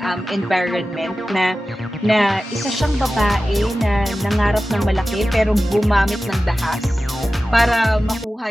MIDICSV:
0, 0, Header, 1, 8, 480
1, 0, Start_track
1, 0, Key_signature, -5, "minor"
1, 0, Tempo, 504202
1, 746, Time_signature, 4, 2, 24, 8
1, 7848, End_track
2, 0, Start_track
2, 0, Title_t, "String machine"
2, 0, Program_c, 0, 50
2, 0, Note_on_c, 0, 58, 78
2, 0, Note_on_c, 0, 61, 73
2, 0, Note_on_c, 0, 70, 73
2, 0, Note_on_c, 0, 82, 91
2, 2630, Note_off_c, 0, 58, 0
2, 2630, Note_off_c, 0, 61, 0
2, 2630, Note_off_c, 0, 70, 0
2, 2654, Note_off_c, 0, 82, 0
2, 2665, Note_on_c, 0, 61, 76
2, 2665, Note_on_c, 0, 77, 95
2, 2666, Note_on_c, 0, 58, 84
2, 2666, Note_on_c, 0, 70, 79
2, 7848, Note_off_c, 0, 58, 0
2, 7848, Note_off_c, 0, 61, 0
2, 7848, Note_off_c, 0, 70, 0
2, 7848, Note_off_c, 0, 77, 0
2, 7848, End_track
3, 0, Start_track
3, 0, Title_t, "Synth stab"
3, 0, Program_c, 1, 62
3, 400, Note_on_c, 1, 61, 91
3, 400, Note_on_c, 1, 65, 85
3, 400, Note_on_c, 1, 70, 101
3, 522, Note_off_c, 1, 65, 0
3, 522, Note_off_c, 1, 70, 0
3, 523, Note_off_c, 1, 61, 0
3, 746, Note_on_c, 1, 61, 90
3, 746, Note_on_c, 1, 72, 99
3, 747, Note_on_c, 1, 65, 84
3, 1088, Note_off_c, 1, 61, 0
3, 1088, Note_off_c, 1, 65, 0
3, 1088, Note_off_c, 1, 72, 0
3, 1120, Note_on_c, 1, 61, 85
3, 1120, Note_on_c, 1, 65, 77
3, 1120, Note_on_c, 1, 70, 96
3, 1194, Note_off_c, 1, 61, 0
3, 1194, Note_off_c, 1, 65, 0
3, 1194, Note_off_c, 1, 70, 0
3, 1466, Note_on_c, 1, 61, 90
3, 1466, Note_on_c, 1, 65, 78
3, 1467, Note_on_c, 1, 72, 99
3, 1613, Note_off_c, 1, 61, 0
3, 1613, Note_off_c, 1, 65, 0
3, 1613, Note_off_c, 1, 72, 0
3, 2426, Note_on_c, 1, 61, 83
3, 2426, Note_on_c, 1, 65, 76
3, 2426, Note_on_c, 1, 70, 92
3, 2520, Note_off_c, 1, 61, 0
3, 2520, Note_off_c, 1, 65, 0
3, 2520, Note_off_c, 1, 70, 0
3, 2666, Note_on_c, 1, 61, 100
3, 2666, Note_on_c, 1, 65, 89
3, 2666, Note_on_c, 1, 70, 109
3, 2760, Note_off_c, 1, 61, 0
3, 2760, Note_off_c, 1, 65, 0
3, 2760, Note_off_c, 1, 70, 0
3, 3040, Note_on_c, 1, 61, 87
3, 3040, Note_on_c, 1, 65, 77
3, 3040, Note_on_c, 1, 70, 97
3, 3115, Note_off_c, 1, 61, 0
3, 3115, Note_off_c, 1, 65, 0
3, 3115, Note_off_c, 1, 70, 0
3, 3387, Note_on_c, 1, 61, 78
3, 3387, Note_on_c, 1, 65, 73
3, 3387, Note_on_c, 1, 70, 89
3, 3533, Note_off_c, 1, 61, 0
3, 3533, Note_off_c, 1, 65, 0
3, 3533, Note_off_c, 1, 70, 0
3, 4240, Note_on_c, 1, 61, 96
3, 4240, Note_on_c, 1, 65, 88
3, 4240, Note_on_c, 1, 70, 100
3, 4362, Note_off_c, 1, 61, 0
3, 4362, Note_off_c, 1, 65, 0
3, 4362, Note_off_c, 1, 70, 0
3, 4585, Note_on_c, 1, 61, 90
3, 4585, Note_on_c, 1, 65, 84
3, 4585, Note_on_c, 1, 72, 101
3, 4927, Note_off_c, 1, 61, 0
3, 4927, Note_off_c, 1, 65, 0
3, 4927, Note_off_c, 1, 72, 0
3, 4960, Note_on_c, 1, 61, 89
3, 4960, Note_on_c, 1, 65, 82
3, 4960, Note_on_c, 1, 70, 98
3, 5034, Note_off_c, 1, 61, 0
3, 5034, Note_off_c, 1, 65, 0
3, 5035, Note_off_c, 1, 70, 0
3, 5306, Note_on_c, 1, 65, 87
3, 5306, Note_on_c, 1, 72, 99
3, 5307, Note_on_c, 1, 61, 88
3, 5453, Note_off_c, 1, 61, 0
3, 5453, Note_off_c, 1, 65, 0
3, 5453, Note_off_c, 1, 72, 0
3, 6506, Note_on_c, 1, 61, 104
3, 6507, Note_on_c, 1, 65, 92
3, 6507, Note_on_c, 1, 70, 108
3, 6600, Note_off_c, 1, 61, 0
3, 6600, Note_off_c, 1, 65, 0
3, 6600, Note_off_c, 1, 70, 0
3, 6880, Note_on_c, 1, 61, 86
3, 6880, Note_on_c, 1, 65, 78
3, 6880, Note_on_c, 1, 70, 95
3, 6954, Note_off_c, 1, 61, 0
3, 6955, Note_off_c, 1, 65, 0
3, 6955, Note_off_c, 1, 70, 0
3, 7226, Note_on_c, 1, 61, 83
3, 7227, Note_on_c, 1, 65, 73
3, 7227, Note_on_c, 1, 70, 88
3, 7373, Note_off_c, 1, 61, 0
3, 7373, Note_off_c, 1, 65, 0
3, 7373, Note_off_c, 1, 70, 0
3, 7848, End_track
4, 0, Start_track
4, 0, Title_t, "Acid bass"
4, 0, Program_c, 2, 38
4, 25, Note_on_c, 2, 58, 98
4, 99, Note_off_c, 2, 58, 0
4, 158, Note_on_c, 2, 46, 75
4, 194, Note_off_c, 2, 46, 0
4, 399, Note_on_c, 2, 46, 77
4, 458, Note_off_c, 2, 46, 0
4, 639, Note_on_c, 2, 58, 105
4, 746, Note_on_c, 2, 46, 81
4, 760, Note_off_c, 2, 58, 0
4, 820, Note_off_c, 2, 46, 0
4, 880, Note_on_c, 2, 51, 78
4, 915, Note_off_c, 2, 51, 0
4, 986, Note_on_c, 2, 58, 101
4, 1060, Note_off_c, 2, 58, 0
4, 1120, Note_on_c, 2, 58, 79
4, 1208, Note_off_c, 2, 58, 0
4, 1226, Note_on_c, 2, 56, 100
4, 1300, Note_off_c, 2, 56, 0
4, 1600, Note_on_c, 2, 46, 77
4, 1658, Note_off_c, 2, 46, 0
4, 1706, Note_on_c, 2, 46, 80
4, 1780, Note_off_c, 2, 46, 0
4, 1839, Note_on_c, 2, 51, 76
4, 1875, Note_off_c, 2, 51, 0
4, 1945, Note_on_c, 2, 46, 102
4, 2019, Note_off_c, 2, 46, 0
4, 2079, Note_on_c, 2, 58, 77
4, 2138, Note_off_c, 2, 58, 0
4, 2185, Note_on_c, 2, 44, 81
4, 2259, Note_off_c, 2, 44, 0
4, 2426, Note_on_c, 2, 46, 102
4, 2500, Note_off_c, 2, 46, 0
4, 2560, Note_on_c, 2, 58, 76
4, 2619, Note_off_c, 2, 58, 0
4, 2666, Note_on_c, 2, 46, 100
4, 2740, Note_off_c, 2, 46, 0
4, 2800, Note_on_c, 2, 48, 80
4, 3041, Note_on_c, 2, 58, 78
4, 3055, Note_off_c, 2, 48, 0
4, 3076, Note_off_c, 2, 58, 0
4, 3146, Note_on_c, 2, 46, 99
4, 3281, Note_on_c, 2, 44, 101
4, 3296, Note_off_c, 2, 46, 0
4, 3339, Note_off_c, 2, 44, 0
4, 3386, Note_on_c, 2, 46, 106
4, 3497, Note_off_c, 2, 46, 0
4, 3866, Note_on_c, 2, 58, 99
4, 3940, Note_off_c, 2, 58, 0
4, 4000, Note_on_c, 2, 46, 77
4, 4035, Note_off_c, 2, 46, 0
4, 4240, Note_on_c, 2, 46, 78
4, 4298, Note_off_c, 2, 46, 0
4, 4480, Note_on_c, 2, 58, 104
4, 4585, Note_on_c, 2, 46, 82
4, 4599, Note_off_c, 2, 58, 0
4, 4659, Note_off_c, 2, 46, 0
4, 4720, Note_on_c, 2, 51, 78
4, 4755, Note_off_c, 2, 51, 0
4, 4826, Note_on_c, 2, 58, 104
4, 4900, Note_off_c, 2, 58, 0
4, 4959, Note_on_c, 2, 58, 78
4, 5048, Note_off_c, 2, 58, 0
4, 5066, Note_on_c, 2, 56, 100
4, 5140, Note_off_c, 2, 56, 0
4, 5439, Note_on_c, 2, 46, 79
4, 5498, Note_off_c, 2, 46, 0
4, 5546, Note_on_c, 2, 46, 84
4, 5620, Note_off_c, 2, 46, 0
4, 5679, Note_on_c, 2, 51, 78
4, 5715, Note_off_c, 2, 51, 0
4, 5786, Note_on_c, 2, 58, 104
4, 5860, Note_off_c, 2, 58, 0
4, 5920, Note_on_c, 2, 46, 76
4, 5979, Note_off_c, 2, 46, 0
4, 6268, Note_on_c, 2, 46, 108
4, 6341, Note_off_c, 2, 46, 0
4, 6402, Note_on_c, 2, 46, 78
4, 6459, Note_off_c, 2, 46, 0
4, 6507, Note_on_c, 2, 46, 98
4, 6580, Note_off_c, 2, 46, 0
4, 6642, Note_on_c, 2, 48, 78
4, 6881, Note_on_c, 2, 58, 79
4, 6895, Note_off_c, 2, 48, 0
4, 6916, Note_off_c, 2, 58, 0
4, 6987, Note_on_c, 2, 46, 102
4, 7121, Note_on_c, 2, 44, 103
4, 7135, Note_off_c, 2, 46, 0
4, 7179, Note_off_c, 2, 44, 0
4, 7228, Note_on_c, 2, 46, 107
4, 7338, Note_off_c, 2, 46, 0
4, 7707, Note_on_c, 2, 58, 108
4, 7780, Note_off_c, 2, 58, 0
4, 7848, End_track
5, 0, Start_track
5, 0, Title_t, "Sub bass"
5, 0, Program_c, 3, 38
5, 2666, Note_on_c, 3, 34, 104
5, 2763, Note_off_c, 3, 34, 0
5, 3039, Note_on_c, 3, 34, 94
5, 3338, Note_off_c, 3, 34, 0
5, 3386, Note_on_c, 3, 34, 92
5, 3483, Note_off_c, 3, 34, 0
5, 3759, Note_on_c, 3, 34, 84
5, 3836, Note_off_c, 3, 34, 0
5, 4239, Note_on_c, 3, 46, 90
5, 4316, Note_off_c, 3, 46, 0
5, 4586, Note_on_c, 3, 34, 105
5, 4683, Note_off_c, 3, 34, 0
5, 4960, Note_on_c, 3, 34, 96
5, 5259, Note_off_c, 3, 34, 0
5, 5305, Note_on_c, 3, 34, 92
5, 5402, Note_off_c, 3, 34, 0
5, 5679, Note_on_c, 3, 34, 83
5, 5756, Note_off_c, 3, 34, 0
5, 6159, Note_on_c, 3, 46, 90
5, 6236, Note_off_c, 3, 46, 0
5, 6507, Note_on_c, 3, 34, 105
5, 6603, Note_off_c, 3, 34, 0
5, 6879, Note_on_c, 3, 34, 91
5, 7178, Note_off_c, 3, 34, 0
5, 7226, Note_on_c, 3, 34, 93
5, 7323, Note_off_c, 3, 34, 0
5, 7600, Note_on_c, 3, 34, 82
5, 7677, Note_off_c, 3, 34, 0
5, 7848, End_track
6, 0, Start_track
6, 0, Title_t, "Downlifter"
6, 0, Program_c, 4, 103
6, 2666, Note_on_c, 4, 60, 79
6, 6507, Note_off_c, 4, 60, 0
6, 7848, End_track
7, 0, Start_track
7, 0, Title_t, "Reverse cymbal"
7, 0, Program_c, 5, 119
7, 1706, Note_on_c, 5, 60, 75
7, 2666, Note_off_c, 5, 60, 0
7, 7848, End_track
8, 0, Start_track
8, 0, Title_t, "Drums"
8, 268, Note_on_c, 9, 39, 114
8, 364, Note_off_c, 9, 39, 0
8, 1229, Note_on_c, 9, 39, 117
8, 1324, Note_off_c, 9, 39, 0
8, 2190, Note_on_c, 9, 39, 118
8, 2285, Note_off_c, 9, 39, 0
8, 2666, Note_on_c, 9, 36, 122
8, 2667, Note_on_c, 9, 42, 72
8, 2667, Note_on_c, 9, 49, 109
8, 2675, Note_on_c, 9, 82, 42
8, 2762, Note_off_c, 9, 36, 0
8, 2762, Note_off_c, 9, 42, 0
8, 2762, Note_off_c, 9, 49, 0
8, 2771, Note_off_c, 9, 82, 0
8, 2800, Note_on_c, 9, 37, 81
8, 2896, Note_off_c, 9, 37, 0
8, 2907, Note_on_c, 9, 46, 108
8, 2910, Note_on_c, 9, 82, 94
8, 3002, Note_off_c, 9, 46, 0
8, 3006, Note_off_c, 9, 82, 0
8, 3039, Note_on_c, 9, 82, 53
8, 3040, Note_on_c, 9, 42, 55
8, 3134, Note_off_c, 9, 82, 0
8, 3136, Note_off_c, 9, 42, 0
8, 3144, Note_on_c, 9, 82, 44
8, 3146, Note_on_c, 9, 36, 118
8, 3147, Note_on_c, 9, 42, 69
8, 3150, Note_on_c, 9, 39, 127
8, 3239, Note_off_c, 9, 82, 0
8, 3242, Note_off_c, 9, 36, 0
8, 3242, Note_off_c, 9, 42, 0
8, 3245, Note_off_c, 9, 39, 0
8, 3379, Note_on_c, 9, 82, 89
8, 3387, Note_on_c, 9, 46, 93
8, 3474, Note_off_c, 9, 82, 0
8, 3482, Note_off_c, 9, 46, 0
8, 3520, Note_on_c, 9, 42, 55
8, 3525, Note_on_c, 9, 82, 55
8, 3616, Note_off_c, 9, 42, 0
8, 3620, Note_off_c, 9, 82, 0
8, 3626, Note_on_c, 9, 36, 110
8, 3627, Note_on_c, 9, 42, 68
8, 3629, Note_on_c, 9, 82, 38
8, 3721, Note_off_c, 9, 36, 0
8, 3722, Note_off_c, 9, 42, 0
8, 3724, Note_off_c, 9, 82, 0
8, 3761, Note_on_c, 9, 45, 82
8, 3856, Note_off_c, 9, 45, 0
8, 3865, Note_on_c, 9, 82, 89
8, 3867, Note_on_c, 9, 46, 110
8, 3960, Note_off_c, 9, 82, 0
8, 3962, Note_off_c, 9, 46, 0
8, 3998, Note_on_c, 9, 82, 54
8, 4001, Note_on_c, 9, 42, 59
8, 4001, Note_on_c, 9, 45, 89
8, 4093, Note_off_c, 9, 82, 0
8, 4096, Note_off_c, 9, 42, 0
8, 4096, Note_off_c, 9, 45, 0
8, 4106, Note_on_c, 9, 36, 117
8, 4108, Note_on_c, 9, 42, 72
8, 4108, Note_on_c, 9, 82, 38
8, 4110, Note_on_c, 9, 39, 127
8, 4201, Note_off_c, 9, 36, 0
8, 4203, Note_off_c, 9, 42, 0
8, 4203, Note_off_c, 9, 82, 0
8, 4205, Note_off_c, 9, 39, 0
8, 4241, Note_on_c, 9, 37, 79
8, 4336, Note_off_c, 9, 37, 0
8, 4345, Note_on_c, 9, 82, 97
8, 4348, Note_on_c, 9, 46, 91
8, 4440, Note_off_c, 9, 82, 0
8, 4443, Note_off_c, 9, 46, 0
8, 4478, Note_on_c, 9, 82, 50
8, 4481, Note_on_c, 9, 37, 83
8, 4481, Note_on_c, 9, 42, 69
8, 4481, Note_on_c, 9, 45, 93
8, 4573, Note_off_c, 9, 82, 0
8, 4576, Note_off_c, 9, 37, 0
8, 4576, Note_off_c, 9, 42, 0
8, 4576, Note_off_c, 9, 45, 0
8, 4579, Note_on_c, 9, 82, 43
8, 4586, Note_on_c, 9, 36, 124
8, 4587, Note_on_c, 9, 42, 73
8, 4674, Note_off_c, 9, 82, 0
8, 4681, Note_off_c, 9, 36, 0
8, 4683, Note_off_c, 9, 42, 0
8, 4721, Note_on_c, 9, 37, 80
8, 4721, Note_on_c, 9, 45, 82
8, 4724, Note_on_c, 9, 39, 41
8, 4817, Note_off_c, 9, 37, 0
8, 4817, Note_off_c, 9, 45, 0
8, 4819, Note_off_c, 9, 39, 0
8, 4820, Note_on_c, 9, 82, 91
8, 4828, Note_on_c, 9, 46, 118
8, 4915, Note_off_c, 9, 82, 0
8, 4923, Note_off_c, 9, 46, 0
8, 4959, Note_on_c, 9, 82, 53
8, 4962, Note_on_c, 9, 42, 54
8, 5055, Note_off_c, 9, 82, 0
8, 5057, Note_off_c, 9, 42, 0
8, 5067, Note_on_c, 9, 36, 124
8, 5067, Note_on_c, 9, 42, 69
8, 5067, Note_on_c, 9, 82, 42
8, 5070, Note_on_c, 9, 39, 127
8, 5162, Note_off_c, 9, 36, 0
8, 5162, Note_off_c, 9, 82, 0
8, 5163, Note_off_c, 9, 42, 0
8, 5165, Note_off_c, 9, 39, 0
8, 5297, Note_on_c, 9, 82, 87
8, 5308, Note_on_c, 9, 46, 97
8, 5392, Note_off_c, 9, 82, 0
8, 5403, Note_off_c, 9, 46, 0
8, 5437, Note_on_c, 9, 82, 61
8, 5442, Note_on_c, 9, 42, 54
8, 5533, Note_off_c, 9, 82, 0
8, 5537, Note_off_c, 9, 42, 0
8, 5547, Note_on_c, 9, 36, 121
8, 5548, Note_on_c, 9, 42, 66
8, 5548, Note_on_c, 9, 82, 40
8, 5642, Note_off_c, 9, 36, 0
8, 5643, Note_off_c, 9, 42, 0
8, 5643, Note_off_c, 9, 82, 0
8, 5788, Note_on_c, 9, 46, 115
8, 5788, Note_on_c, 9, 82, 105
8, 5883, Note_off_c, 9, 46, 0
8, 5884, Note_off_c, 9, 82, 0
8, 5921, Note_on_c, 9, 82, 58
8, 5922, Note_on_c, 9, 42, 56
8, 6016, Note_off_c, 9, 82, 0
8, 6017, Note_off_c, 9, 42, 0
8, 6027, Note_on_c, 9, 36, 118
8, 6028, Note_on_c, 9, 42, 69
8, 6028, Note_on_c, 9, 45, 92
8, 6031, Note_on_c, 9, 39, 127
8, 6033, Note_on_c, 9, 82, 42
8, 6122, Note_off_c, 9, 36, 0
8, 6124, Note_off_c, 9, 42, 0
8, 6124, Note_off_c, 9, 45, 0
8, 6126, Note_off_c, 9, 39, 0
8, 6128, Note_off_c, 9, 82, 0
8, 6162, Note_on_c, 9, 37, 77
8, 6257, Note_off_c, 9, 37, 0
8, 6262, Note_on_c, 9, 82, 91
8, 6268, Note_on_c, 9, 46, 100
8, 6357, Note_off_c, 9, 82, 0
8, 6363, Note_off_c, 9, 46, 0
8, 6402, Note_on_c, 9, 42, 67
8, 6406, Note_on_c, 9, 82, 54
8, 6497, Note_off_c, 9, 42, 0
8, 6501, Note_off_c, 9, 82, 0
8, 6507, Note_on_c, 9, 36, 122
8, 6507, Note_on_c, 9, 42, 69
8, 6510, Note_on_c, 9, 82, 41
8, 6602, Note_off_c, 9, 36, 0
8, 6603, Note_off_c, 9, 42, 0
8, 6605, Note_off_c, 9, 82, 0
8, 6642, Note_on_c, 9, 37, 76
8, 6737, Note_off_c, 9, 37, 0
8, 6748, Note_on_c, 9, 46, 118
8, 6749, Note_on_c, 9, 82, 104
8, 6843, Note_off_c, 9, 46, 0
8, 6845, Note_off_c, 9, 82, 0
8, 6881, Note_on_c, 9, 42, 50
8, 6882, Note_on_c, 9, 82, 64
8, 6977, Note_off_c, 9, 42, 0
8, 6977, Note_off_c, 9, 82, 0
8, 6987, Note_on_c, 9, 36, 122
8, 6988, Note_on_c, 9, 42, 66
8, 6990, Note_on_c, 9, 39, 125
8, 6993, Note_on_c, 9, 82, 47
8, 7082, Note_off_c, 9, 36, 0
8, 7083, Note_off_c, 9, 42, 0
8, 7085, Note_off_c, 9, 39, 0
8, 7088, Note_off_c, 9, 82, 0
8, 7225, Note_on_c, 9, 82, 94
8, 7228, Note_on_c, 9, 46, 96
8, 7321, Note_off_c, 9, 82, 0
8, 7323, Note_off_c, 9, 46, 0
8, 7360, Note_on_c, 9, 82, 58
8, 7361, Note_on_c, 9, 42, 53
8, 7455, Note_off_c, 9, 82, 0
8, 7457, Note_off_c, 9, 42, 0
8, 7467, Note_on_c, 9, 36, 119
8, 7467, Note_on_c, 9, 42, 64
8, 7471, Note_on_c, 9, 82, 38
8, 7562, Note_off_c, 9, 36, 0
8, 7563, Note_off_c, 9, 42, 0
8, 7566, Note_off_c, 9, 82, 0
8, 7601, Note_on_c, 9, 45, 84
8, 7696, Note_off_c, 9, 45, 0
8, 7707, Note_on_c, 9, 46, 112
8, 7709, Note_on_c, 9, 82, 99
8, 7802, Note_off_c, 9, 46, 0
8, 7804, Note_off_c, 9, 82, 0
8, 7848, End_track
0, 0, End_of_file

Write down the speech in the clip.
um, environment na na isa siyang babae na nangarap ng malaki pero gumamit ng dahas para makuha